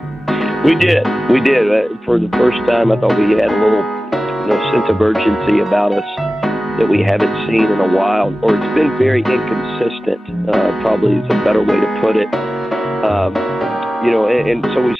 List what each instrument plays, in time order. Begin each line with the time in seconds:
0.02 sub bass G1
0.28 sub bass G#1, grand piano G#3 B3 D#4 F#4
0.40 grand piano G#3 B3 D#4 F#4
0.53 sub bass G#1
0.79 sub bass G#2
1.05 grand piano G#3 B3 D#4 F#4
1.18 sub bass G#1
1.30 sub bass G#1
2.07 sub bass A#1
2.33 sub bass B1, grand piano G#3 B3 D#4 F#4
2.59 sub bass B1
2.84 sub bass B2
3.09 grand piano G#3 B3 D#4 F#4
3.23 sub bass B1
3.36 sub bass B1
3.48 grand piano G#3 B3 D#4 G#4
4.12 sub bass F#1, grand piano A#3 C#4 E4 F#4
4.51 grand piano A#3 C#4 E4 G#4
4.64 sub bass F#1
4.89 sub bass F#2
5.15 grand piano A#3 C#4 E4 F#4
5.28 sub bass E2
5.40 sub bass F#1
5.66 grand piano A#5
5.92 grand piano F#5
6.17 sub bass G1, grand piano E5
6.43 sub bass G#1, grand piano G#3 B3 D#4 F#4
6.69 sub bass G#1
6.94 sub bass G#2
7.20 grand piano G#3 B3 D#4 F#4
7.33 sub bass G#1
7.45 sub bass G#1
7.58 grand piano G#3 B3 D#4 F#4
8.23 sub bass G1
8.48 sub bass G#1, grand piano G#3 B3 D#4 F#4
8.61 grand piano G#3 B3 D#4 F#4
8.74 sub bass G#1
8.99 sub bass G#2
9.25 grand piano G#3 B3 D#4 F#4
9.38 sub bass G#1
9.51 sub bass G#1
10.28 sub bass A#1
10.53 sub bass B1, grand piano G#3 B3 D#4 F#4
10.79 sub bass B1
11.05 sub bass B2
11.30 grand piano G#3 B3 D#4 F#4
11.43 sub bass B1
11.56 sub bass B1
11.68 grand piano G#3 B3 D#4 G#4
12.33 sub bass F#1, grand piano A#3 C#4 E4 F#4
12.71 grand piano A#3 C#4 E4 F#4
12.84 sub bass F#1
13.09 sub bass F#2
13.35 grand piano A#3 C#4 E4 F#4
13.48 sub bass F#1
13.61 sub bass D#1, grand piano A#3 C#4 D#4 G4
14.38 sub bass G1
14.63 sub bass G#1, grand piano G#3 B3 D#4 F#4, synth arpeggio sound G#4
14.76 synth arpeggio sound G#4
14.89 sub bass G#1, synth arpeggio sound F#5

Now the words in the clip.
We did. We did. Uh, for the first time, I thought we had a little you know sense of urgency about us that we haven't seen in a while, or it's been very inconsistent. Uh, probably is a better way to put it. Um, you know, and, and so we